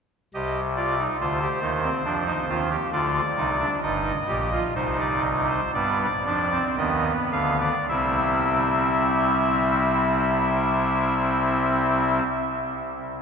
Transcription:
0.34 C2 C3 G4 D#5
0.76 F4 D5
0.98 D#4
1.20 D2 D3 F4 C5
1.42 G4
1.62 D#2 D#3 D#4
1.82 C4
2.05 F2 F3 D4
2.26 D#4
2.48 D#2 D#3 F4
2.71 G4
2.92 D2 D3 F4 D5
3.37 C2 C3 D#4
3.59 D4
3.83 G1 G2 D#4 D#5
4.28 A#1 A#2 G4
4.52 F4
4.75 C2 C3 D#4 C5
5.00 D5
5.25 D#5
5.49 C5
5.74 G2 G3 B3 D5
6.25 F2 F3 D4
6.51 C4
6.78 D#2 D#3 B3 D#5
7.32 D2 D3 F5
7.60 D5
7.89 C2 C3 G3 C4 E4 E5

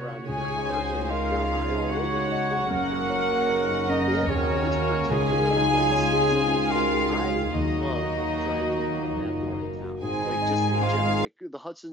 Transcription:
Already playing: C3 A#3 C#4 F#4 C#5
0.27 C#2 C#3 G#3 C#4 D#4 G#4 C#5 G#5
0.49 G#4
0.68 F#4 C5 C#5
0.90 G#4
1.10 C#4 F4 A#4 D#5 F5
1.31 G#4
1.50 D#4 G#4
1.71 G#4
1.91 F#4 C#5 F#5
2.12 G#4
2.32 D#5
2.51 G#4
2.70 F#1 F#2 C#3 A#3 C#4 F#4 A#4 F#5
2.91 A#4
3.10 C#5
3.30 A#4
3.49 D#4 C#5
3.69 A#4
3.89 C#4 D#4 D#5
4.28 D#2 C4 C#4 F#4 G#4 A#4 C#5
4.49 A#4
4.69 A#3 A#4 C#5
4.89 A#4
5.10 C#2 G#3 C#4 D#4 F4 G#4 G#5
5.31 G#4
5.50 F#3 D#4 D#5
5.71 G#4
5.90 C#4 G#4 C#5
6.12 G#4
6.32 C#3 C4
6.52 G#4
6.71 F4 F#4 A#4 F5
6.93 G#4
7.12 G#4 D#5
7.34 G#4
7.53 D#2 F#3 A#3 D#4 F#4 D#5
7.76 F#4
7.97 D#5
8.18 F#4
8.38 A#4
8.59 F#4
8.79 A#3
8.99 F#4
9.20 F#1 F#2 F4
9.40 F#4
9.62 A#4
9.82 F#4
10.01 G#1 G#2 D#3 C4 D#4 G#4 C5 G#5
10.22 D#4
10.42 C4 D#5
10.62 D#4
10.81 D#4 F4 G#4 C5 F5
11.04 D#4

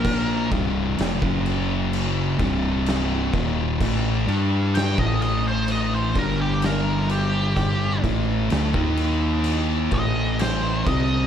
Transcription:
Already playing: A#1 A#2 F3 A#3 A#4
0.05 kick, crash
0.51 C1 C2 G2 C3, kick, crash
0.98 F1 F2 C3, snare, crash
1.22 F#1 F#2 C#3 F#3, kick
1.46 crash
1.93 crash
2.39 C1 C2 G2 C3, kick, crash
2.86 snare, crash
3.33 D#1 D#2 A#2 D#3, kick, crash
3.80 A1 A2 E3 A3, kick, crash
4.27 G2 G3 D4 G4, crash
4.75 G5, snare, crash
4.98 A1 A2 E3 A3 D#5, kick
5.22 D#5, crash
5.48 C5
5.68 crash
5.72 D#5
5.95 C5
6.15 G1 G2 D3 G3 A#4, kick, crash
6.41 G4
6.62 A#4, snare, crash
7.09 G4, crash
7.57 kick, crash
8.03 A1 A2 E3 A3, kick, crash
8.50 D2 D3 A3, snare, crash
8.74 D#2 D#3 A#3 D#4, kick
8.97 crash
9.44 crash
9.91 A1 A2 E3 A3 D#5, kick, crash
10.39 C5, snare, crash
10.86 C2 C3 G3 C4 D#5, kick, crash

